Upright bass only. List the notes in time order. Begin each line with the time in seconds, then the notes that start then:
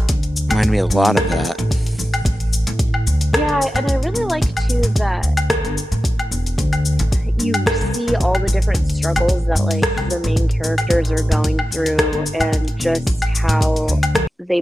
0.09 D2
0.50 A1
0.90 G2
1.32 C2
1.58 A1
1.98 A1
2.25 A1
2.67 A2
3.07 D2
3.48 G1
3.74 A2
4.14 E1
4.42 A1
4.83 A2
5.23 D2
5.64 G1
5.92 A2
6.31 E1
6.58 D2
6.99 A1
7.39 G2
7.81 C2
8.07 A1
8.47 A1
8.74 D2
9.16 A1
9.55 G2
9.97 C2
10.24 A1
10.64 A1
10.90 A1
11.31 A2
11.71 D2
12.12 G1
12.40 A2
12.80 E1
13.07 A1
13.48 A2
13.88 D2